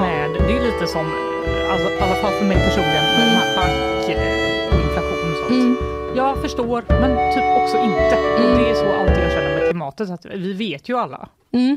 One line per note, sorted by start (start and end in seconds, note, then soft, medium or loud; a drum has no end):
0.00 0.35 D3 medium
0.00 0.35 F#4 medium
0.10 0.36 B4 medium
0.10 frame drum soft
0.37 2.50 E3 medium
0.37 0.89 G4 soft
0.37 0.66 C#5 medium
0.37 frame drum medium
0.64 0.91 A4 medium
0.90 1.43 G4 medium
0.90 1.44 B4 medium
1.45 2.55 G4 medium
1.45 1.98 E5 medium
1.45 frame drum soft
1.73 frame drum soft
1.98 2.25 F#5 medium
1.98 frame drum soft
2.26 2.53 D5 medium
2.26 frame drum soft
2.53 4.66 A2 medium
2.53 3.61 D4 medium
2.53 2.78 E5 loud
2.53 frame drum medium
2.79 3.62 G5 loud
3.61 4.15 E4 medium
3.61 4.14 F#5 medium
3.61 frame drum soft
3.90 frame drum soft
4.15 4.73 E4 medium
4.15 4.69 E5 medium
4.15 frame drum soft
4.44 frame drum soft
4.70 6.59 D3 medium
4.70 6.63 F#4 medium
4.70 6.31 D5 medium
4.70 frame drum medium
5.80 frame drum soft
6.08 frame drum soft
6.35 frame drum soft
6.63 frame drum soft
6.88 9.09 D3 medium
6.88 9.01 F#4 medium
6.88 7.14 D5 medium
6.88 frame drum medium
7.15 7.96 F#5 loud
7.96 8.22 E5 loud
7.96 frame drum soft
8.23 9.08 D5 medium
8.23 frame drum soft
8.53 frame drum soft
8.80 frame drum soft
9.06 9.71 E3 medium
9.06 9.58 G4 medium
9.06 9.62 C#5 loud
9.06 frame drum medium
9.58 9.71 G4 medium
9.58 9.71 B4 loud